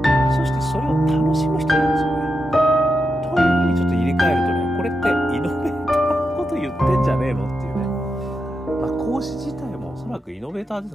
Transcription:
0.04 C2 A5 A6
0.88 D#3
1.70 D4 A#4 G5 G6
2.53 D#5 D#6
3.37 F2 F5 F6
4.19 F3 G5 G6
5.03 D4 G#4 F5 F6
5.88 D5 D6
6.79 C2 C5 C6
7.75 G3
8.67 D#4 A#4

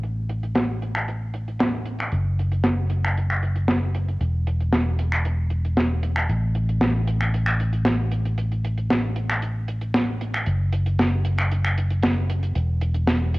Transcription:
Already playing: A1
0.03 closed hi-hat
0.29 closed hi-hat
0.43 closed hi-hat
0.55 snare, closed hi-hat
0.82 closed hi-hat
0.95 finger snap, closed hi-hat
1.08 closed hi-hat
1.34 closed hi-hat
1.48 closed hi-hat
1.59 snare, closed hi-hat
1.86 closed hi-hat
1.99 finger snap, closed hi-hat
2.12 F#1, closed hi-hat
2.39 closed hi-hat
2.52 closed hi-hat
2.64 snare, closed hi-hat
2.90 closed hi-hat
3.04 finger snap, closed hi-hat
3.17 closed hi-hat
3.30 finger snap
3.43 closed hi-hat
3.56 closed hi-hat
3.68 snare, closed hi-hat
3.95 closed hi-hat
4.08 closed hi-hat
4.21 E1, closed hi-hat
4.47 closed hi-hat
4.61 closed hi-hat
4.73 snare, closed hi-hat
4.99 closed hi-hat
5.12 finger snap, closed hi-hat
5.25 closed hi-hat
5.50 closed hi-hat
5.65 closed hi-hat
5.77 snare, closed hi-hat
6.03 closed hi-hat
6.16 finger snap, closed hi-hat
6.29 A1, closed hi-hat
6.55 closed hi-hat
6.69 closed hi-hat
6.81 snare, closed hi-hat
7.07 closed hi-hat
7.21 finger snap, closed hi-hat
7.34 closed hi-hat
7.46 finger snap
7.60 closed hi-hat
7.73 closed hi-hat
7.85 snare, closed hi-hat
8.11 closed hi-hat
8.25 closed hi-hat
8.38 closed hi-hat
8.52 closed hi-hat
8.64 closed hi-hat
8.78 closed hi-hat
8.90 snare, closed hi-hat
9.16 closed hi-hat
9.30 finger snap, closed hi-hat
9.42 closed hi-hat
9.68 closed hi-hat
9.81 closed hi-hat
9.94 snare, closed hi-hat
10.21 closed hi-hat
10.34 finger snap, closed hi-hat
10.46 F#1, closed hi-hat
10.73 closed hi-hat
10.86 closed hi-hat
10.99 snare, closed hi-hat
11.25 closed hi-hat
11.38 finger snap, closed hi-hat
11.51 closed hi-hat
11.65 finger snap
11.78 closed hi-hat
11.91 closed hi-hat
12.03 snare, closed hi-hat
12.30 closed hi-hat
12.43 closed hi-hat
12.55 E1, closed hi-hat
12.81 closed hi-hat
12.94 closed hi-hat
13.07 snare, closed hi-hat
13.34 closed hi-hat

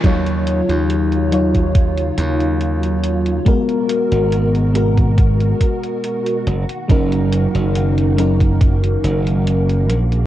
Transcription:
0.03 D#2 C#3 F#3 D#4 F4 C#5, kick, closed hi-hat
0.26 closed hi-hat
0.47 closed hi-hat
0.69 D#2, closed hi-hat
0.90 closed hi-hat
1.12 closed hi-hat
1.31 F#3 D#4 F4 C#5, closed hi-hat
1.55 kick, closed hi-hat
1.75 kick, closed hi-hat
1.98 closed hi-hat
2.18 D#2, closed hi-hat
2.40 closed hi-hat
2.61 closed hi-hat
2.83 closed hi-hat
3.04 closed hi-hat
3.26 closed hi-hat
3.45 B2 G#3 B3 F#4 A#4, kick, closed hi-hat
3.69 closed hi-hat
3.90 closed hi-hat
4.12 G#1, closed hi-hat
4.32 closed hi-hat
4.55 closed hi-hat
4.74 G#3 B3 F#4 A#4, closed hi-hat
4.97 kick, closed hi-hat
5.18 kick, closed hi-hat
5.41 closed hi-hat
5.61 kick, closed hi-hat
5.83 closed hi-hat
6.04 closed hi-hat
6.26 closed hi-hat
6.46 F#1 D#3 A#3, closed hi-hat
6.69 closed hi-hat
6.88 F#1 F#3 C#4 D#4 A#4, kick, closed hi-hat
7.12 closed hi-hat
7.32 closed hi-hat
7.55 F#1, closed hi-hat
7.75 closed hi-hat
7.98 closed hi-hat
8.17 F#3 C#4 D#4 A#4, closed hi-hat
8.40 kick, closed hi-hat
8.61 kick, closed hi-hat
8.84 closed hi-hat
9.04 F#1, closed hi-hat
9.27 closed hi-hat
9.47 closed hi-hat
9.69 closed hi-hat
9.89 A#1 C#3 G#4, closed hi-hat
10.12 closed hi-hat

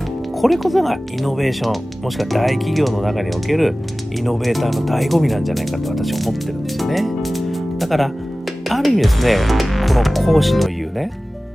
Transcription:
0.06 G3 C4 E4 G4 A4, closed hi-hat
0.24 closed hi-hat
0.52 closed hi-hat
0.63 closed hi-hat
1.08 closed hi-hat
1.18 closed hi-hat
1.64 closed hi-hat
1.75 closed hi-hat
1.92 closed hi-hat
2.20 closed hi-hat
2.31 A2 F3 C#4 E4 F4 G4, closed hi-hat
2.48 closed hi-hat
2.76 closed hi-hat
2.87 closed hi-hat
3.32 closed hi-hat
3.43 closed hi-hat
3.88 closed hi-hat
3.99 closed hi-hat
4.16 closed hi-hat
4.44 closed hi-hat
4.55 D3 F3 A3 C4 D4 E4 F4 A4 C5, closed hi-hat, shaker
4.73 closed hi-hat, shaker
5.01 shaker
5.11 closed hi-hat, shaker
5.29 shaker
5.57 closed hi-hat, shaker
5.67 closed hi-hat, shaker
5.85 shaker
6.12 closed hi-hat, shaker
6.16 closed hi-hat
6.18 closed hi-hat
6.21 closed hi-hat, shaker
6.23 closed hi-hat
6.41 closed hi-hat, shaker
6.69 closed hi-hat, shaker
6.79 F3 C4 E4 G4 A4, closed hi-hat, shaker
6.97 closed hi-hat, shaker
7.25 closed hi-hat, shaker
7.34 closed hi-hat, shaker
7.54 shaker
7.81 closed hi-hat, shaker
8.48 snare
8.66 snare
8.85 snare
9.04 A1 A3 E4 G4 C5, kick, closed hi-hat, crash, impact
9.21 closed hi-hat
9.49 C4 E4 G4 A4, closed hi-hat
9.60 G1, snare, closed hi-hat
9.88 kick, open hi-hat
10.05 G1, closed hi-hat
10.16 closed hi-hat
10.62 closed hi-hat

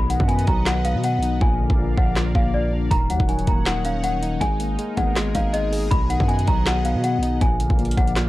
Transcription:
Already playing: B1 B2 B3 B4 D#5 F#5
0.10 D#3 F#5, closed hi-hat
0.20 F#2, kick
0.28 B2 G#5, closed hi-hat
0.39 closed hi-hat
0.47 B1 F#3 A#5, kick, closed hi-hat
0.66 B2 F#5, snare, clap, closed hi-hat
0.85 B3 F5, closed hi-hat
0.95 B2
1.04 B2 F#5, closed hi-hat
1.18 B1
1.23 D#4, closed hi-hat
1.41 A#1 A#2 A#3 A#4 D5 F5 G#5, kick
1.60 D3
1.70 A#1, kick
1.79 A#2
1.97 A#1 F3 F#5, kick
2.16 A#2, snare, clap
2.35 A#1 A#3 F5, kick
2.54 A#2 D5
2.72 D4
2.91 D#1 D#3 D#4 C#5 F#5 A#5, kick, closed hi-hat
3.10 D#2 F#3 F#5, closed hi-hat
3.20 D#1, kick
3.29 D#3 G#5, closed hi-hat
3.39 closed hi-hat
3.47 D#1 A#3 A#5, kick, closed hi-hat
3.66 D#3 F#5, snare, clap, closed hi-hat
3.85 C#4 F5, closed hi-hat
4.04 D#3 F#5, closed hi-hat
4.22 D#4, closed hi-hat
4.41 G#1 G#3 G#4 A#4 G#5, kick, closed hi-hat
4.60 A#3, closed hi-hat
4.79 G#3, closed hi-hat
4.97 G#1 B3 F#5, kick, closed hi-hat
5.16 G#3, snare, clap, closed hi-hat
5.35 G#1 D#4 F5, kick, closed hi-hat
5.53 G#3 D#5, closed hi-hat
5.72 G#4, open hi-hat
5.91 B1 B2 B3 D#5 F#5 B5, kick, closed hi-hat
6.10 D#3 F#5, closed hi-hat
6.20 F#2, kick
6.28 B2 G#5, closed hi-hat
6.39 closed hi-hat
6.47 B1 F#3 A#5, kick, closed hi-hat
6.66 B2 F#5, snare, clap, closed hi-hat
6.85 B3 F5, closed hi-hat
6.95 B2
7.04 B2 F#5, closed hi-hat
7.18 B1
7.23 D#4, closed hi-hat
7.41 A#1 A#2 A#3 A#4 D5 F5 G#5, kick, closed hi-hat
7.60 D3, closed hi-hat
7.70 A#1, kick
7.79 A#2, closed hi-hat
7.85 closed hi-hat
7.91 closed hi-hat
7.97 A#1 F3 F#5, kick, closed hi-hat
8.08 closed hi-hat
8.16 A#2, snare, clap, closed hi-hat

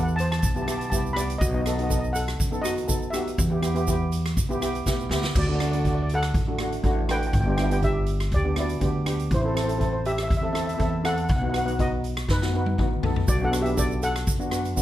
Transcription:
Already playing: E2 B3 E4 A4
0.03 F#5
0.08 shaker
0.16 A5, closed hi-hat, shaker
0.20 C5 A5
0.31 A5, cross-stick, closed hi-hat, shaker
0.39 A5, kick, closed hi-hat
0.43 B1 A5, shaker
0.55 B3 E4 G4 A5, shaker
0.62 A5
0.66 B3 E4 G4, cross-stick, closed hi-hat, shaker
0.71 A5
0.78 A5, closed hi-hat
0.82 A5, shaker
0.90 C2 B3 E4 G4 A5, kick, closed hi-hat, shaker
0.99 A5
1.06 shaker
1.13 B3 E4 G4 D5 B5, cross-stick, closed hi-hat
1.18 shaker
1.30 closed hi-hat, shaker
1.38 B1 F#4 D#5, kick, closed hi-hat, shaker
1.45 D#5
1.53 B3 D#4 F#4 D#5
1.61 B3 D#5
1.66 D#4 A4 D#5, cross-stick, closed hi-hat, shaker
1.77 B3 D#4 F#4 D#5, closed hi-hat
1.84 D#5
1.89 B3 D#4 A4 D#5, kick, closed hi-hat, shaker
1.99 D#5
2.04 shaker
2.13 A4 F#5, closed hi-hat, shaker
2.28 cross-stick, closed hi-hat, shaker
2.40 F#2, kick, closed hi-hat, shaker
2.51 B3 D#4 A4, shaker
2.62 B3 D#4 F#4 D#5, cross-stick, closed hi-hat, shaker
2.77 closed hi-hat, shaker
2.87 B1 B3 D#4 A4, kick, closed hi-hat, shaker
3.02 shaker
3.10 B3 D#4 F#4 G4 E5, cross-stick, closed hi-hat, shaker
3.28 closed hi-hat, shaker
3.38 E2, kick, closed hi-hat, shaker
3.50 B3 E4 G4
3.61 B3 E4 G4, cross-stick, closed hi-hat, shaker
3.75 B3 E4 G4, closed hi-hat, shaker
3.87 B3 E4 G4, kick, closed hi-hat, shaker
4.12 closed hi-hat, shaker
4.26 cross-stick, closed hi-hat, shaker
4.37 B1, kick, closed hi-hat, shaker
4.49 B3 E4 G4, shaker
4.60 B3 E4 G4, cross-stick, closed hi-hat, shaker
4.75 closed hi-hat, shaker
4.86 B1 B3 E4 G4, kick, snare, shaker
5.00 shaker
5.09 D2 B3 E4 G4, snare, shaker
5.24 snare, shaker
5.35 D2 F#4 D5, kick, crash
5.47 A3 D4 F#4 D5
5.55 D5
5.60 A3 D4 F#4 D5, cross-stick, closed hi-hat
5.71 A3 D4 F#4 D5, closed hi-hat
5.80 D5
5.85 A3 D4 F#4 D5, kick, closed hi-hat
5.95 D5
6.02 D5
6.09 closed hi-hat
6.14 A4 F#5
6.23 cross-stick, closed hi-hat
6.34 A1, kick, closed hi-hat
6.47 A3 D4 F#4
6.59 A3 D4 F#4, cross-stick, closed hi-hat
6.72 closed hi-hat
6.83 A1 A3 D4 F#4, kick, closed hi-hat
7.08 A3 D4 F#4 B4 G5, cross-stick, closed hi-hat
7.20 G5, closed hi-hat
7.27 G5
7.33 G1 G5, kick, closed hi-hat
7.41 G5
7.46 B3 D4 G4
7.50 G5
7.57 B3 D4 E4 G5, cross-stick, closed hi-hat
7.64 G5
7.70 B3 D4 G4 G5, closed hi-hat
7.81 B3 D4 G4 E5, kick, closed hi-hat
8.07 closed hi-hat
8.20 cross-stick, closed hi-hat
8.32 D2 D5, kick, closed hi-hat
8.36 G4
8.44 B3 D4 G4
8.56 B3 D4 E4, cross-stick, closed hi-hat
8.60 F#4 D5
8.69 closed hi-hat
8.80 D2 B3 D4 G4, kick, closed hi-hat
9.05 B3 D4 G4, cross-stick, closed hi-hat
9.20 closed hi-hat
9.31 A1 C5, kick, closed hi-hat
9.35 E4
9.42 C4 E4 A4 C5
9.48 C5
9.54 C4 E4 A4 C5, cross-stick, closed hi-hat
9.64 C4 E4 C5
9.68 A4 C5, closed hi-hat
9.78 C4 E4 A4 C5, kick, closed hi-hat
9.85 C5
9.93 C5
10.05 G4 E5, closed hi-hat
10.12 E5
10.18 cross-stick, closed hi-hat
10.23 E5
10.28 E2 E5, kick, closed hi-hat
10.37 E5
10.42 C4 E4 A4 E5
10.53 C4 E4 A4 E5, cross-stick, closed hi-hat
10.61 E5
10.67 E5, closed hi-hat
10.74 C4 E4 E5
10.79 E2 A4 E5, kick, closed hi-hat
10.90 E5
11.03 C4 E4 A4 F#5, cross-stick, closed hi-hat
11.14 F#5, closed hi-hat
11.23 F#5
11.29 B1 F#5, kick, closed hi-hat
11.36 F#5
11.42 B3 D#4 F#4 F#5
11.50 B3 D#4 F#5
11.54 F#4, cross-stick, closed hi-hat
11.58 F#5
11.66 B3 D#4 F#4 F#5, closed hi-hat
11.79 B3 D#4 F#4 D#5, kick, closed hi-hat
12.04 closed hi-hat
12.17 cross-stick, closed hi-hat
12.28 F#2 D#4 B4, kick, snare
12.42 B3 D#4 F#4, snare
12.53 B3 D#4 F#4 B4
12.66 high tom
12.78 A1 B3 D#4 F#4, kick, mid tom
13.03 B1 B3 D#4 A4, floor tom
13.16 floor tom
13.28 B1 F#4 D5, kick, closed hi-hat, shaker
13.41 B3 D4 F#4 A4 F#5
13.52 B3 D4 F#4, cross-stick, closed hi-hat, shaker
13.61 B3 D4 G4 E5
13.66 E4, closed hi-hat
13.76 B3 D4 F#4 A4 D5, kick, closed hi-hat, shaker
13.91 shaker
14.02 A4 F#5, closed hi-hat, shaker
14.16 cross-stick, closed hi-hat, shaker
14.27 F#2, kick, closed hi-hat, shaker
14.39 B3 D4 F#4, shaker
14.50 B3 D4 F#4, cross-stick, closed hi-hat, shaker
14.65 closed hi-hat, shaker
14.76 D2 B3 D4 F#4, kick, closed hi-hat, shaker

